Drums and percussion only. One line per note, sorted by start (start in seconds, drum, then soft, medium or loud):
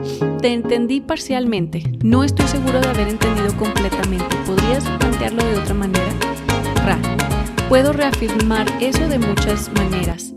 1.30 high tom medium
1.46 high tom medium
1.58 mid tom medium
1.73 mid tom medium
1.85 mid tom medium
2.01 mid tom medium
2.12 floor tom loud
2.28 floor tom medium
2.40 finger snap medium
2.40 kick loud
2.40 cross-stick medium
2.40 low conga medium
2.40 shaker medium
2.55 shaker soft
2.67 low bongo medium
2.67 shaker medium
2.82 finger snap medium
2.82 cross-stick loud
2.82 low bongo medium
2.82 shaker medium
2.94 kick loud
2.94 high bongo medium
2.94 shaker medium
3.10 shaker medium
3.21 finger snap medium
3.21 kick medium
3.21 cross-stick loud
3.21 shaker medium
3.37 shaker medium
3.49 low conga medium
3.49 shaker medium
3.64 shaker medium
3.76 finger snap medium
3.76 kick medium
3.76 cross-stick loud
3.76 shaker medium
3.92 low bongo medium
3.92 shaker medium
4.03 finger snap medium
4.03 kick loud
4.03 cross-stick loud
4.03 high bongo medium
4.03 shaker medium
4.18 shaker soft
4.31 finger snap medium
4.31 cross-stick loud
4.31 high bongo soft
4.31 low conga medium
4.31 shaker soft
4.46 low bongo medium
4.46 shaker medium
4.58 finger snap medium
4.58 kick loud
4.58 cross-stick medium
4.58 low conga medium
4.58 shaker medium
4.74 shaker soft
4.85 low bongo medium
4.85 shaker medium
5.01 finger snap medium
5.01 kick loud
5.01 cross-stick loud
5.01 low bongo medium
5.01 shaker medium
5.12 high bongo medium
5.12 shaker medium
5.28 shaker medium
5.40 finger snap medium
5.40 kick medium
5.40 cross-stick loud
5.40 shaker medium
5.55 shaker medium
5.67 kick medium
5.67 low conga medium
5.67 shaker medium
5.83 shaker medium
5.95 finger snap medium
5.95 cross-stick loud
5.95 shaker medium
6.10 low bongo medium
6.10 shaker medium
6.21 finger snap medium
6.21 cross-stick loud
6.21 high bongo medium
6.21 shaker medium
6.36 shaker medium
6.49 finger snap medium
6.49 cross-stick loud
6.49 high bongo soft
6.49 low conga medium
6.49 shaker soft
6.64 low bongo medium
6.64 shaker medium
6.76 finger snap medium
6.76 kick loud
6.76 cross-stick medium
6.76 low conga medium
6.76 shaker medium
6.92 shaker soft
7.03 low bongo medium
7.03 shaker medium
7.19 finger snap medium
7.19 cross-stick loud
7.19 low bongo medium
7.19 shaker medium
7.31 kick medium
7.31 high bongo medium
7.31 shaker medium
7.46 shaker medium
7.58 finger snap medium
7.58 kick medium
7.58 cross-stick loud
7.58 shaker medium
7.73 shaker medium
7.85 low conga medium
7.85 shaker medium
8.01 shaker medium
8.12 finger snap medium
8.12 kick loud
8.12 cross-stick loud
8.12 shaker medium
8.28 low bongo medium
8.28 shaker medium
8.39 finger snap medium
8.39 kick loud
8.39 cross-stick medium
8.39 high bongo medium
8.39 shaker medium
8.55 shaker medium
8.67 finger snap medium
8.67 cross-stick loud
8.67 high bongo soft
8.67 low conga medium
8.67 shaker soft
8.82 low bongo medium
8.82 shaker medium
8.94 finger snap medium
8.94 kick loud
8.94 cross-stick medium
8.94 low conga medium
8.94 shaker medium
9.10 shaker soft
9.22 low bongo medium
9.22 shaker medium
9.37 finger snap medium
9.37 kick loud
9.37 cross-stick loud
9.37 low bongo medium
9.37 shaker medium
9.49 high bongo medium
9.49 shaker medium
9.64 shaker medium
9.76 finger snap medium
9.76 kick medium
9.76 cross-stick loud
9.76 shaker medium
9.91 shaker medium
10.03 kick medium
10.03 low conga medium
10.03 shaker medium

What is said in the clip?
Te entendí parcialmente. No estoy seguro de haber entendido completamente. ¿Podrías plantearlo de otra manera? Ra. Puedo reafirmar eso de muchas maneras.